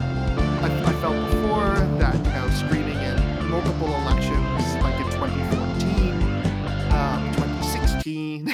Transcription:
Already playing: overdriven electric guitar F2 C3 F3 A3 C4, reed electric piano C4 F4 A4 C5, lead electric guitar C5 F5
0.03 steel-string acoustic guitar C4 F4 A4
0.14 fingered electric bass C2, steel-string acoustic guitar F3 C4 F4 A4, open hi-hat
0.27 kick
0.37 fingered electric bass D2, steel-string acoustic guitar D3 F3 D4 F4 A4, overdriven electric guitar A3, reed electric piano D4 F4 A4 D5, lead electric guitar D5, kick, open hi-hat
0.59 fingered electric bass D2, lead electric guitar C5 F5
0.63 open hi-hat
0.73 steel-string acoustic guitar D4 F4 A4
0.84 fingered electric bass D2, steel-string acoustic guitar D3 F3 D4 F4 A4, reed electric piano D4 F4 A4 D5, lead electric guitar D5, snare, clap, open hi-hat
1.07 fingered electric bass D2, steel-string acoustic guitar F3 D4 F4 A4, lead electric guitar D5, open hi-hat
1.31 fingered electric bass D2, reed electric piano D4 F4 A4 D5, kick
1.42 steel-string acoustic guitar D4 F4 A4, kick
1.52 fingered electric bass D2, steel-string acoustic guitar F3 D4 F4 A4
1.67 kick
1.76 fingered electric bass D2, steel-string acoustic guitar D3 F3 D4 F4 A4, reed electric piano D4 F4 A4 D5, kick, clap
1.88 steel-string acoustic guitar D4 F4 A4
2.00 fingered electric bass A2, steel-string acoustic guitar F3 D4 F4 A4, kick
2.14 snare
2.24 fingered electric bass G1, steel-string acoustic guitar G2 D3 G3 B3 D4 B4, lead electric guitar G5, kick, crash
2.47 fingered electric bass G1, overdriven electric guitar G2 D3, steel-string acoustic guitar G3 B3 D4 B4, kick, closed hi-hat
2.70 fingered electric bass G1, steel-string acoustic guitar G2 D3 G3 B3 D4 B4, lead electric guitar F5, snare, closed hi-hat
2.92 fingered electric bass G1, overdriven electric guitar G2 D3, steel-string acoustic guitar G3 B3 D4 B4, lead electric guitar G5, closed hi-hat
3.05 steel-string acoustic guitar G3 B3 D4 B4, closed hi-hat
3.17 fingered electric bass D2, steel-string acoustic guitar D3 F3 D4 F4 A4, overdriven electric guitar A3, lead electric guitar F5, kick, closed hi-hat
3.30 steel-string acoustic guitar D4 F4 A4
3.39 fingered electric bass D2, overdriven electric guitar D3 F3 A3 D4, lead electric guitar D5, closed hi-hat
3.63 fingered electric bass D2, steel-string acoustic guitar D3 F3 D4 F4 A4, overdriven electric guitar A3, snare, closed hi-hat
3.86 fingered electric bass D2, overdriven electric guitar D3 A3, steel-string acoustic guitar F3 D4 F4, lead electric guitar A4, snare, closed hi-hat
3.98 steel-string acoustic guitar F4 A4, closed hi-hat
4.10 fingered electric bass C2, steel-string acoustic guitar C3 G3 C4 E4 G4, lead electric guitar C5, kick, closed hi-hat
4.33 fingered electric bass C2, overdriven electric guitar C3, steel-string acoustic guitar G3 C4 E4 G4, kick, closed hi-hat
4.57 fingered electric bass E2, steel-string acoustic guitar C3 G3 C4 E4 G4, lead electric guitar A4, snare, closed hi-hat
4.79 fingered electric bass F1, overdriven electric guitar F2 C3 A3, steel-string acoustic guitar F3 C4 F4 A4, lead electric guitar C5, kick, closed hi-hat
4.92 steel-string acoustic guitar C4 F4 A4
5.03 fingered electric bass F1, overdriven electric guitar F2 C3 F3 A3 C4, closed hi-hat
5.07 lead electric guitar D5
5.15 steel-string acoustic guitar C4 F4 A4
5.26 fingered electric bass F1, overdriven electric guitar F2 C3 F3 A3 C4, lead electric guitar F5, closed hi-hat
5.49 fingered electric bass F1, overdriven electric guitar F2 C3 A3, steel-string acoustic guitar F3 C4 F4 A4, lead electric guitar F5, snare, closed hi-hat
5.73 fingered electric bass F1, overdriven electric guitar F2 C3 A3, steel-string acoustic guitar F3 C4 F4 A4, closed hi-hat
5.85 steel-string acoustic guitar C4 F4 A4, closed hi-hat
5.96 fingered electric bass G1, steel-string acoustic guitar G2 D3 G3 B3 D4 B4, kick, closed hi-hat
6.19 fingered electric bass G1, overdriven electric guitar G2 D3, steel-string acoustic guitar G3 B3 D4 B4, kick, closed hi-hat
6.43 fingered electric bass G1, steel-string acoustic guitar G2 D3 G3 B3 D4 B4, snare, closed hi-hat
6.66 fingered electric bass G1, overdriven electric guitar G2 D3, steel-string acoustic guitar G3 B3 D4 B4, lead electric guitar F5, closed hi-hat
6.78 steel-string acoustic guitar G3 B3 D4 B4, closed hi-hat
6.90 fingered electric bass D2, steel-string acoustic guitar D3 F3 D4 F4 A4, overdriven electric guitar A3, lead electric guitar A4, kick, closed hi-hat
7.02 steel-string acoustic guitar D4 F4 A4
7.13 fingered electric bass D2, overdriven electric guitar D3 F3 A3 D4, lead electric guitar F5, closed hi-hat
7.36 fingered electric bass D2, steel-string acoustic guitar D3 F3 D4 F4 A4, overdriven electric guitar A3, lead electric guitar F5, snare, closed hi-hat
7.59 fingered electric bass D2, overdriven electric guitar D3 A3, steel-string acoustic guitar F3 D4 F4 A4, lead electric guitar A4, closed hi-hat
7.70 steel-string acoustic guitar D4 F4 A4, closed hi-hat
7.81 fingered electric bass C2, steel-string acoustic guitar C3 G3 C4 E4 G4, kick, closed hi-hat
7.85 lead electric guitar G5

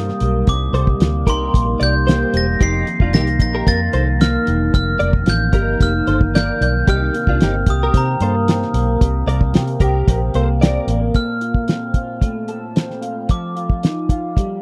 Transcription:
Already playing: fingered electric bass G2, clean electric guitar C3 G3 A#3 D#4, glockenspiel D#6
0.08 snare
0.20 fingered electric bass B1, clean electric guitar G3, closed hi-hat
0.47 fingered electric bass C2, clean electric guitar C3, glockenspiel D6, kick, closed hi-hat
0.73 fingered electric bass C2, clean electric guitar G3 A4 C5, closed hi-hat
0.87 kick
1.00 fingered electric bass D2, clean electric guitar A#3, snare, closed hi-hat
1.26 fingered electric bass C2, clean electric guitar D#4 G4 A#4, glockenspiel C6, kick, closed hi-hat
1.54 fingered electric bass A#1, clean electric guitar A#3, kick, closed hi-hat
1.80 fingered electric bass C2, clean electric guitar G3 A#4 D5, glockenspiel G6, closed hi-hat
2.07 clean electric guitar A#3 G4 C5, snare, closed hi-hat
2.34 fingered electric bass E1, clean electric guitar G3, glockenspiel A#6, closed hi-hat
2.60 fingered electric bass F1, clean electric guitar F2 D#4 G4, glockenspiel C7, kick, closed hi-hat
2.86 clean electric guitar D#3, closed hi-hat
3.00 fingered electric bass F1, clean electric guitar D4 F4, kick
3.13 fingered electric bass C2, clean electric guitar A#3 D#4 G4, glockenspiel A#6, snare, closed hi-hat
3.27 closed hi-hat
3.40 fingered electric bass A#1, clean electric guitar D#4, glockenspiel A#6, kick, closed hi-hat
3.55 clean electric guitar G4 A#4
3.66 fingered electric bass F2, clean electric guitar A#3, glockenspiel A6, kick, closed hi-hat
3.93 fingered electric bass C2, clean electric guitar D#3 A4 C5, closed hi-hat
4.19 clean electric guitar A#3, glockenspiel F6, snare, closed hi-hat
4.46 fingered electric bass E1, clean electric guitar D#3, closed hi-hat
4.73 fingered electric bass F1, clean electric guitar F2, glockenspiel F6, kick, closed hi-hat
4.99 fingered electric bass F1, clean electric guitar D#3 A#4 D5, closed hi-hat
5.13 kick
5.26 fingered electric bass A1, clean electric guitar A#3, glockenspiel G6, snare, closed hi-hat
5.53 fingered electric bass G1, clean electric guitar D#4 G4 A#4, kick, closed hi-hat
5.80 fingered electric bass F1, clean electric guitar A#3, glockenspiel F6, kick, closed hi-hat
6.07 fingered electric bass G1, clean electric guitar D#3 A4 C5, closed hi-hat
6.21 kick
6.34 clean electric guitar A#3 A#4 D5, glockenspiel G6, snare, closed hi-hat
6.60 fingered electric bass B1, clean electric guitar D#3, glockenspiel G6, closed hi-hat
6.86 fingered electric bass C2, clean electric guitar C3 D#4 G4, glockenspiel F6, kick, closed hi-hat
7.13 clean electric guitar A#3, closed hi-hat
7.27 fingered electric bass C2, clean electric guitar D4 F4, kick
7.41 fingered electric bass G1, clean electric guitar C4 D#4 G4, snare, closed hi-hat
7.66 fingered electric bass C2, clean electric guitar G4, kick, closed hi-hat
7.70 glockenspiel D#6
7.83 clean electric guitar G4 A#4
7.93 fingered electric bass C3, clean electric guitar C4, glockenspiel A#5, kick, closed hi-hat
8.20 fingered electric bass G2, clean electric guitar A#3 A4 C5, closed hi-hat
8.48 clean electric guitar C4, snare, closed hi-hat
8.62 snare
8.74 fingered electric bass B1, clean electric guitar A#3, closed hi-hat
9.01 fingered electric bass C2, clean electric guitar C3, kick, closed hi-hat
9.27 fingered electric bass C2, clean electric guitar A#3 A#4 D5, closed hi-hat
9.41 kick
9.54 fingered electric bass C3, clean electric guitar C4, snare, closed hi-hat
9.67 closed hi-hat
9.80 fingered electric bass C2, clean electric guitar G4 A#4, kick, closed hi-hat
10.07 fingered electric bass A#1, clean electric guitar C4, kick, closed hi-hat
10.34 fingered electric bass C2, clean electric guitar A#3 A4 C5, closed hi-hat
10.61 clean electric guitar C4 A#4 D5, snare, closed hi-hat
10.87 fingered electric bass A1, clean electric guitar A#3, closed hi-hat
11.14 clean electric guitar A#2 A4, glockenspiel F6, kick, closed hi-hat
11.41 clean electric guitar F4, closed hi-hat
11.54 kick
11.68 clean electric guitar C4, snare, closed hi-hat
11.94 clean electric guitar F4, kick, closed hi-hat
12.21 clean electric guitar A3, kick, closed hi-hat
12.48 clean electric guitar A4, closed hi-hat
12.76 clean electric guitar C4, snare, closed hi-hat
12.90 snare
13.01 clean electric guitar F4, closed hi-hat
13.29 clean electric guitar F3 A4, glockenspiel D6, kick, closed hi-hat
13.55 clean electric guitar F4, closed hi-hat
13.70 kick
13.83 clean electric guitar D#4, snare, closed hi-hat
14.09 clean electric guitar F4, kick, closed hi-hat
14.37 clean electric guitar G3, kick, closed hi-hat

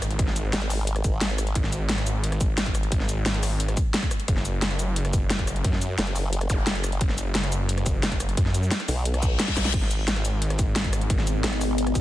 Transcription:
Already playing: detuned saw bass G#1, impact
0.02 cross-stick, closed hi-hat, shaker
0.11 closed hi-hat
0.19 detuned saw bass G#1, kick, closed hi-hat
0.28 snare
0.36 closed hi-hat, shaker
0.53 wobble bass G#1, snare, closed hi-hat
0.62 cross-stick, closed hi-hat
0.70 cross-stick, open hi-hat, shaker
0.87 closed hi-hat
0.96 cross-stick, closed hi-hat
1.04 wobble bass G#1, kick, closed hi-hat, shaker
1.21 snare, closed hi-hat
1.30 closed hi-hat
1.38 cross-stick, closed hi-hat, shaker
1.47 closed hi-hat
1.55 detuned saw bass G#1, kick, closed hi-hat
1.64 snare
1.72 closed hi-hat, shaker
1.90 snare, closed hi-hat
1.98 cross-stick, closed hi-hat
2.07 closed hi-hat, shaker
2.24 closed hi-hat
2.32 cross-stick, closed hi-hat
2.41 kick, closed hi-hat, shaker
2.58 snare, closed hi-hat
2.66 kick, closed hi-hat
2.75 cross-stick, closed hi-hat, shaker
2.83 closed hi-hat
2.92 detuned saw bass G#1, kick, closed hi-hat
3.00 snare
3.09 closed hi-hat, shaker
3.26 detuned saw bass G#1, snare, closed hi-hat
3.34 cross-stick, closed hi-hat
3.43 cross-stick, open hi-hat, shaker
3.60 closed hi-hat
3.69 cross-stick, closed hi-hat
3.77 kick, closed hi-hat, shaker
3.94 snare, closed hi-hat
4.03 kick, closed hi-hat
4.11 cross-stick, closed hi-hat, shaker
4.20 closed hi-hat
4.28 detuned saw bass F#1, kick, closed hi-hat
4.37 snare
4.45 closed hi-hat, shaker
4.62 snare, closed hi-hat
4.71 cross-stick, closed hi-hat
4.79 closed hi-hat, shaker
4.96 closed hi-hat
5.05 cross-stick, closed hi-hat
5.13 kick, closed hi-hat, shaker
5.30 snare, closed hi-hat
5.39 kick, closed hi-hat
5.47 cross-stick, closed hi-hat, shaker
5.56 closed hi-hat
5.64 detuned saw bass F#2, kick, closed hi-hat
5.73 snare
5.82 closed hi-hat, shaker
5.99 wobble bass F#1, snare, closed hi-hat
6.07 cross-stick, closed hi-hat
6.16 cross-stick, open hi-hat, shaker
6.33 closed hi-hat
6.41 cross-stick, closed hi-hat
6.50 wobble bass F#1, kick, closed hi-hat, zap, shaker
6.67 snare, closed hi-hat
6.75 closed hi-hat
6.84 cross-stick, closed hi-hat, shaker
6.92 closed hi-hat
7.01 detuned saw bass F#1, kick, closed hi-hat
7.09 snare
7.18 closed hi-hat, shaker
7.35 snare, closed hi-hat
7.44 cross-stick, closed hi-hat
7.52 closed hi-hat, shaker
7.69 closed hi-hat
7.78 cross-stick, closed hi-hat
7.86 kick, closed hi-hat, shaker
8.03 snare, closed hi-hat
8.12 kick, closed hi-hat
8.20 cross-stick, closed hi-hat, shaker
8.29 closed hi-hat
8.37 detuned saw bass F#2, kick, closed hi-hat
8.46 snare
8.54 closed hi-hat, shaker
8.63 shaker
8.71 snare, closed hi-hat
8.80 cross-stick, closed hi-hat
8.88 wobble bass B1, cross-stick, open hi-hat, shaker
9.05 closed hi-hat, reverse cymbal
9.14 cross-stick, closed hi-hat
9.23 kick, closed hi-hat, shaker
9.40 snare, closed hi-hat
9.48 kick, snare, closed hi-hat
9.57 detuned saw bass B1, snare, closed hi-hat, shaker
9.65 snare, closed hi-hat, shaker
9.74 detuned saw bass G#1, ambient pad B3 D#4 G#4 D#5, kick, closed hi-hat, crash
9.82 snare
9.91 closed hi-hat, shaker
10.08 snare, closed hi-hat
10.16 cross-stick, closed hi-hat
10.25 closed hi-hat, shaker
10.42 closed hi-hat
10.50 cross-stick, closed hi-hat
10.59 kick, closed hi-hat, shaker
10.76 snare, closed hi-hat
10.84 kick, closed hi-hat
10.93 cross-stick, closed hi-hat, shaker
11.01 closed hi-hat
11.10 detuned saw bass G#1, kick, closed hi-hat
11.19 snare
11.27 closed hi-hat, shaker
11.44 wobble bass G#1, snare, closed hi-hat
11.53 cross-stick, closed hi-hat
11.61 cross-stick, open hi-hat, shaker
11.78 closed hi-hat
11.87 cross-stick, closed hi-hat
11.95 wobble bass G#1, kick, closed hi-hat, shaker

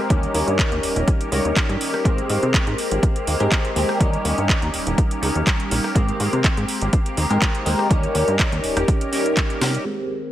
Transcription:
0.00 clean electric guitar A#3 C4
0.09 analog synth bass D#2, clean electric guitar D#3 A#3 C#4 G4, analog polysynth G3 C#4 D#4 A#4, kick, closed hi-hat
0.23 closed hi-hat
0.34 analog synth bass D#2, clean electric guitar D#3 A#3 C#4 G4, open hi-hat
0.47 analog synth bass G2, closed hi-hat
0.58 clean electric guitar D#3 A#3, kick, clap, closed hi-hat
0.71 analog synth bass D#2, clean electric guitar A#3 C#4 G4, closed hi-hat
0.83 analog synth bass D#1, open hi-hat
0.95 analog synth bass D#1, clean electric guitar A#3 C#4 G4, closed hi-hat
1.08 kick, closed hi-hat
1.20 clean electric guitar A#3 C#4 G4, closed hi-hat
1.31 analog synth bass C#2, clean electric guitar D#3 A#3 C#4 G4, analog polysynth G3 C#4 D#4 A#4, open hi-hat
1.45 analog synth bass D#2, closed hi-hat
1.56 clean electric guitar D#3 A#3 C#4 G4, kick, clap, closed hi-hat
1.69 analog synth bass G2, closed hi-hat
1.80 clean electric guitar D#3 A#3 C#4 G4, open hi-hat
1.93 clean electric guitar A#3 C#4 G4, cross-stick
2.04 analog synth bass G#2, clean electric guitar D#3 A#3 C4 G4, analog polysynth G#3 C4 G4 A#4, kick, closed hi-hat
2.18 closed hi-hat
2.29 analog synth bass G#2, clean electric guitar D#3 A#3 C4 G4, open hi-hat
2.43 analog synth bass C3, closed hi-hat
2.54 clean electric guitar D#3 A#3 C4 G4, kick, clap, closed hi-hat
2.66 analog synth bass G#2, clean electric guitar A#3 C4 G4, closed hi-hat
2.78 open hi-hat
2.91 analog synth bass G#1, clean electric guitar A#3 C4 G4, closed hi-hat
3.03 kick, closed hi-hat
3.15 clean electric guitar A#3 C4 G4, closed hi-hat
3.27 analog synth bass D#2, clean electric guitar D#3 A#3 C4 G4, open hi-hat
3.40 analog synth bass G#2, analog polysynth G#3 C4 G4 A#4, closed hi-hat
3.51 clean electric guitar D#3 A#3 C4 G4, kick, clap, closed hi-hat
3.65 closed hi-hat
3.75 analog synth bass D#2, clean electric guitar D#3 A#3 C4 G4, analog polysynth G#3 C4 G4 A#4, open hi-hat
3.88 clean electric guitar A#3 C4 G4, cross-stick
3.99 analog synth bass D#2, clean electric guitar D#3 A#3 C#4 G4, analog polysynth G3 C#4 D#4 A#4, kick, closed hi-hat
4.13 closed hi-hat
4.24 analog synth bass D#2, clean electric guitar D#3 A#3 C#4 G4, open hi-hat
4.38 analog synth bass G2, closed hi-hat
4.49 clean electric guitar D#3 A#3 C#4 G4, kick, clap, closed hi-hat
4.61 analog synth bass D#2, clean electric guitar A#3 C#4 G4, closed hi-hat
4.74 analog synth bass D#1, open hi-hat
4.86 analog synth bass D#1, clean electric guitar A#3 C#4 G4, closed hi-hat
4.98 kick, closed hi-hat
5.10 clean electric guitar A#3 C#4 G4, closed hi-hat
5.21 analog synth bass C#2, clean electric guitar D#3 A#3 C#4 G4, analog polysynth G3 C#4 D#4 A#4, open hi-hat
5.35 analog synth bass D#2, closed hi-hat
5.46 clean electric guitar D#3 A#3 C#4 G4, kick, clap, closed hi-hat
5.60 closed hi-hat
5.70 analog synth bass A#1, clean electric guitar D#3 A#3 C#4 G4, open hi-hat
5.83 clean electric guitar A#3 C#4 G4, cross-stick
5.95 analog synth bass G#2, clean electric guitar D#3 A#3 C4 G4, analog polysynth G#3 C4 G4 A#4, kick, closed hi-hat
6.08 closed hi-hat
6.19 analog synth bass G#2, clean electric guitar D#3 A#3 C4 G4, open hi-hat
6.33 analog synth bass C3, closed hi-hat
6.44 clean electric guitar D#3 A#3 C4 G4, kick, clap, closed hi-hat
6.56 analog synth bass G#2, clean electric guitar A#3 C4 G4, closed hi-hat
6.68 open hi-hat
6.81 analog synth bass G#1, clean electric guitar A#3 C4 G4, closed hi-hat
6.93 kick, closed hi-hat
7.05 clean electric guitar A#3 C4 G4, closed hi-hat
7.16 analog synth bass D#2, clean electric guitar D#3 A#3 C4 G4, open hi-hat
7.30 analog synth bass G#2, analog polysynth G#3 C4 G4 A#4, closed hi-hat
7.41 clean electric guitar D#3 A#3 C4 G4, kick, clap, closed hi-hat
7.55 closed hi-hat
7.65 analog synth bass D#2, clean electric guitar D#3 A#3 C4 G4, analog polysynth G#3 C4 G4 A#4, open hi-hat
7.78 clean electric guitar A#3 C4 G4, cross-stick
7.89 analog synth bass D#2, analog polysynth G3 C#4 D#4 A#4, clean electric guitar A#3 C#4 G4, kick, closed hi-hat
8.03 closed hi-hat
8.14 analog synth bass D#2, clean electric guitar A#3 C#4 G4, open hi-hat
8.28 analog synth bass G2, closed hi-hat
8.39 clean electric guitar A#3 C#4 G4, kick, clap, closed hi-hat
8.52 analog synth bass D#2, clean electric guitar C#4 G4, closed hi-hat
8.64 analog synth bass D#1, open hi-hat
8.76 analog synth bass D#1, clean electric guitar C#4 G4, cross-stick, closed hi-hat
8.88 kick, closed hi-hat
9.00 clean electric guitar C#4 G4, closed hi-hat
9.12 analog polysynth G3 C#4 D#4 A#4, clean electric guitar A#3 C#4 G4, open hi-hat
9.26 closed hi-hat
9.36 clean electric guitar A#3 C#4, kick, clap, closed hi-hat
9.50 closed hi-hat
9.60 analog synth bass C3, clean electric guitar A#3 C#4 G4, snare, open hi-hat
9.73 clean electric guitar C#4 G4, closed hi-hat
9.84 clean electric guitar D#3 A#3 C4, analog polysynth G#3 C4 G4 A#4

